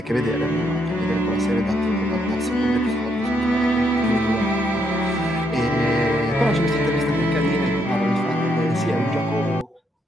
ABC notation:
X:1
M:4/4
L:1/16
Q:1/4=78
K:D
V:1 name="Cello"
F4 F4 F8 | G12 G4 | A4 A4 G4 G4 |]
V:2 name="Cello"
D4 D4 D8 | E12 E4 | E4 E4 D4 C4 |]
V:3 name="Cello" clef=bass
D,2 E,2 F,2 G,2 A, G, F, A, B,2 A,2 | B,4 A,2 G,2 F,2 E,2 D,4 | C, E, D,2 E,2 F,2 G,2 E,2 F, D, E,2 |]
V:4 name="Cello" clef=bass
D,,16 | D,,16 | C,,8 B,,4 A,,4 |]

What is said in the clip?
a che vedere, lui non ha a che vedere con la serie da tipo da, dal secondo episodio, se non sbaglio, i primi due aveva fatto. E, però c'è questa intervista che è carina in cui parla del fatto che sì, è un gioco